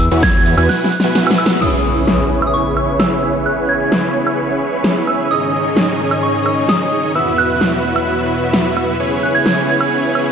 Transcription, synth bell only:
Already playing: E6
0.23 G#6
0.69 F#6
1.38 E6
1.61 D#6
2.47 D#6
2.54 C#6
2.99 E6
3.46 F#6
3.69 G#6
5.08 E6
5.31 D#6
6.23 C#6
6.69 D#6
7.15 E6
7.38 F#6
9.23 F#6
9.35 G#6
9.69 G#6

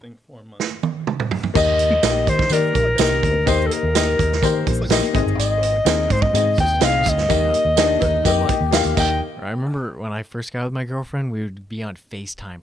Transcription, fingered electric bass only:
1.55 D#2
2.03 A#1
2.28 D#3
2.50 D#3
2.75 A#1
2.99 C2
3.23 D2
3.47 D#2
3.83 D#2
4.19 D#2
4.42 D#3
4.67 A#1
4.89 A#1
5.15 G#1
5.26 G1
5.37 G#1
5.85 D#2
6.11 G#2
6.33 G#2
6.58 D#2
6.81 C2
7.06 D2
7.30 D#2
7.65 D#2
8.02 D#2
8.25 F2
8.49 muted fingered electric bass stroke
8.61 D#2
8.85 D#2
8.97 D#2

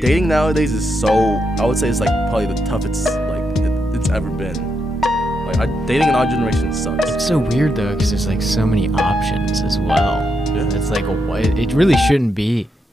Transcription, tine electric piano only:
0.07 G#3
0.56 D#4
1.07 G#3
1.56 D#4
2.06 B4
2.56 D#4
3.06 B4
3.56 D#4
4.06 D#3
4.55 A#3
5.05 A#4
5.54 A#3
6.03 D#4
6.53 A#3
7.02 G4
7.51 A#3
8.00 G#3
8.49 D#4
8.98 D#5
9.47 D#4
9.97 G#4
10.46 D#4
10.95 B4
11.43 D#4
11.93 A#3

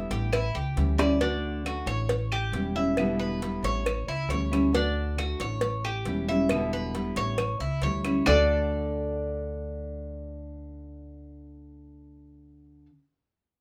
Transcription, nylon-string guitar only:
Already playing: D3 G3 B3 E4
0.33 muted nylon-string guitar stroke
0.76 E3 G3 C#4 E4
0.99 G3 C#4 E4
1.20 D3 A3 D4 F#4
1.65 D3 A3 D4 F#4
2.10 muted nylon-string guitar stroke
2.54 E3 G3 C#4 E4
2.76 G3 C#4 E4
2.98 B2 D3 G3 B3 E4
3.42 D3 G3 B3 E4
3.86 muted nylon-string guitar stroke
4.30 E3 G3 C#4 E4
4.51 G3 C#4 E4
4.73 D3 A3 D4 F#4
5.18 D3 A3 D4 F#4
5.62 muted nylon-string guitar stroke
6.06 E3 G3 C#4 E4
6.29 G3 C#4 E4
6.51 B2 D3 G3 B3 E4
6.94 D3 G3 B3 E4
7.39 muted nylon-string guitar stroke
7.83 E3 G3 C#4 E4
8.05 G3 C#4 E4
8.26 D3 A3 D4 F#4

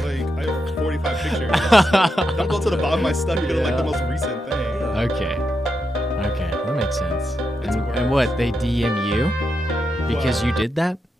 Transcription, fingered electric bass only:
Already playing: D#2
0.77 D#2
1.21 D#2
1.63 D#2
2.21 D#2
3.08 D#2
3.51 D#2
3.94 D2
4.51 C2
5.37 C2
5.81 C2
6.23 C2
6.81 C2
7.68 C2
8.11 C2
8.54 C2
9.12 D#2
9.98 D#2
10.42 D#2

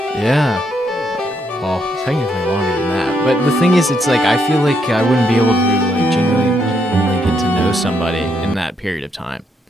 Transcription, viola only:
2.45 G4
2.60 F#4
2.76 E4
3.07 D4
3.39 B3
3.70 C4
4.02 D4
4.50 E4
4.67 D4
4.98 C4
5.31 B3
5.95 B3
6.59 C4
6.91 D4
7.07 C4
7.24 B3
7.55 A3
7.71 G3
7.87 B3
8.19 C4
8.35 B3
8.51 A3

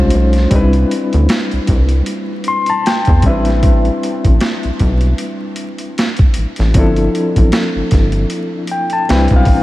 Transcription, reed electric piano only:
Already playing: G#3 C#4 D#4 F4 C5
0.50 G3 C4 D4 D#4
0.56 B4
0.61 E4
2.48 C6
2.70 A5
2.87 G5
3.24 G3 C4 D4 E4 E5
3.29 B4
6.74 F3 C4 D4 E4
6.79 A4
8.71 G5
8.93 A5
9.09 G3 C4 D4 E4 B4 G5
9.36 F5

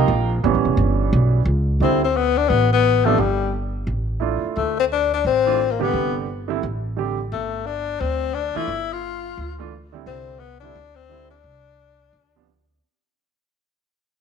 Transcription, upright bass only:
0.08 A#1
0.44 A1
0.54 G1
0.65 E1
0.77 G1
1.13 B1
1.45 C#2
1.80 D2
2.50 A1
3.18 G1
3.87 A1
4.45 muted upright bass stroke
4.57 D2
5.25 A1
5.93 G1
6.63 A1
7.32 G1
8.00 D2
8.56 muted upright bass stroke
8.68 G1
9.37 D2
10.06 C2
10.75 D2
11.44 C2
12.13 D2

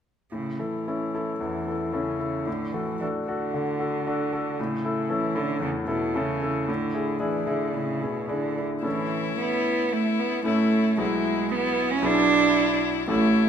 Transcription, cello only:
0.32 C#3
0.60 E3
1.40 E3
1.93 C#3
2.45 D3
2.72 E3
3.00 E3
3.28 D3
4.59 C#3
5.10 E3
5.36 D3
5.62 C#3
5.88 B2
6.16 C#3
6.69 D3
7.22 E3
7.47 D3
7.75 C#3
8.04 B2
8.30 D3
8.84 E3
9.40 B3
9.93 A3
10.20 B3
10.45 A3
10.99 G#3
11.52 B3
11.91 C#4
12.05 D4
13.09 A3

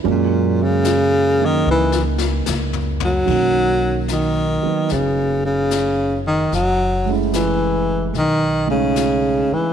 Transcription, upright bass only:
0.05 F#2
1.66 C#2
2.48 C#2
3.28 B1
4.64 muted upright bass stroke
4.92 F#1
6.52 F#1
8.14 B1
9.51 muted upright bass stroke

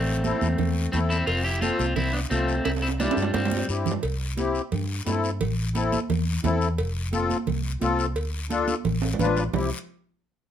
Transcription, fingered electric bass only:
Already playing: A1
0.42 E2
0.59 E2
0.93 E2
1.28 F1
1.79 C2
1.97 C2
2.31 C2
2.65 C2
3.17 G2
3.34 G2
3.69 G2
4.03 C2
4.72 G2
5.06 G2
5.41 A1
6.10 E2
6.44 E2
6.78 F1
7.47 C2
7.82 C2
8.16 D2
8.85 A1
9.19 A1
9.54 C2

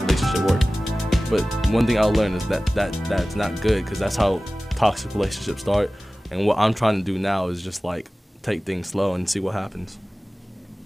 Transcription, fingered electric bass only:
0.10 G1
0.36 G2
0.61 A1
0.87 A1
1.13 A1
1.38 A1
1.51 A1
1.64 A1
1.90 A1
2.15 A1
2.41 A1
2.67 E1
2.92 E2
3.18 E1
3.43 E2
3.56 E1
3.69 B1
3.95 B1
4.21 E1
4.46 E1
4.71 C2
4.97 C2
5.23 C2
5.49 C2
5.61 C2
5.74 C2
6.00 C2
6.25 C2
6.51 C2
6.77 G1
7.03 G2
7.28 G1
7.54 G2
7.67 G1
7.80 D2
8.05 G2
8.31 G2
8.56 B1

